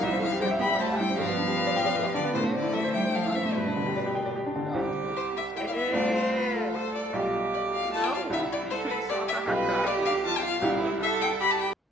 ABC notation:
X:1
M:3/4
L:1/16
Q:1/4=154
K:C
V:1 name="Violin"
e2 f2 g2 b2 a2 g2 | f8- f2 d2 | c2 d2 e2 g2 f2 e2 | B8 z4 |
z4 c2 e2 g f e2 | d2 c2 B2 A2 c2 d2 | z4 d2 f2 a g f2 | e2 d2 c2 B2 d2 e2 |
z4 d2 f2 a g f2 | z4 e2 g2 b a g2 |]
V:2 name="Grand piano"
C,, C E G c e g e c G E C | G,, B, D G B d g d B G D B, | A,, A, C E A c e c A E C A, | G,, D D, G d G g d G D D, D |
[C,,CEG]12 | [C,,A,F]12 | [B,,,G,FG]12 | [C,,G,EG]12 |
[B,,,G,FG]12 | [C,,G,EG]12 |]
V:3 name="Cello"
E,2 F,2 G,2 B,2 A,2 G,2 | F,8- F,2 D,2 | C,2 D,2 E,2 G,2 F,2 E,2 | B,,8 z4 |
G8 E4 | F8 A4 | G8 F4 | E4 A4 G4 |
B4 G4 F4 | E4 A4 G4 |]